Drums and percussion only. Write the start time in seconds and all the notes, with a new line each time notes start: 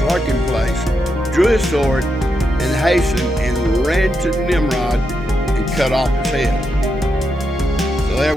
0.10 snare, closed hi-hat
0.29 kick, closed hi-hat
0.48 closed hi-hat
0.58 kick
0.68 closed hi-hat
0.87 kick, closed hi-hat
1.06 closed hi-hat
1.25 closed hi-hat
1.44 kick, closed hi-hat
1.64 snare, closed hi-hat
1.83 kick, closed hi-hat
2.02 closed hi-hat
2.21 kick, closed hi-hat
2.40 kick, closed hi-hat
2.60 open hi-hat
2.79 closed hi-hat
2.98 kick, closed hi-hat
3.17 snare, closed hi-hat
3.37 kick, closed hi-hat
3.56 closed hi-hat
3.65 kick
3.75 closed hi-hat
3.85 closed hi-hat
3.94 kick, closed hi-hat
4.14 closed hi-hat
4.33 closed hi-hat
4.52 kick, closed hi-hat
4.71 snare, closed hi-hat
4.90 kick, closed hi-hat
5.09 closed hi-hat
5.29 kick, closed hi-hat
5.48 kick, closed hi-hat
5.68 open hi-hat
5.77 snare
5.87 closed hi-hat
6.06 kick, closed hi-hat
6.25 snare, closed hi-hat
6.44 kick, closed hi-hat
6.63 closed hi-hat
6.73 kick
6.83 closed hi-hat
7.02 kick, closed hi-hat
7.21 closed hi-hat
7.41 closed hi-hat
7.59 kick, closed hi-hat
7.79 snare, closed hi-hat
7.98 kick, closed hi-hat
8.17 closed hi-hat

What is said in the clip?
lurking place, drew his sword, and hastened and ran to Nimrod and cut off his head. So there